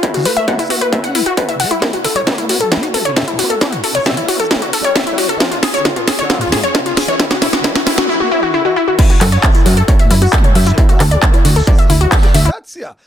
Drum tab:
CC |----------------|----------------|----------------|----------------|
HH |xxoxxxoxxxoxxxox|xxoxxxoxxxoxxxox|xxoxxxoxxxoxxxox|xxoxxxoxxxoxxxox|
CP |----------------|----------------|----------------|----------------|
SD |----------------|o---o---o---o---|o---o---o---o---|o-o-o-o-o-o-o-o-|
BD |o---o---o---o---|o---o---o---o---|o---o---o---o---|o---o---o---o---|

CC |----------------|x---------------|----------------|
HH |xxoxxxox--------|xxoxxxoxxxoxxxox|xxoxxxoxxxoxxxox|
CP |----------------|--x-x-------x---|--x-x-------x---|
SD |oooooooo--------|----------------|----------------|
BD |o---o-----------|o---o---o---o---|o---o---o---o---|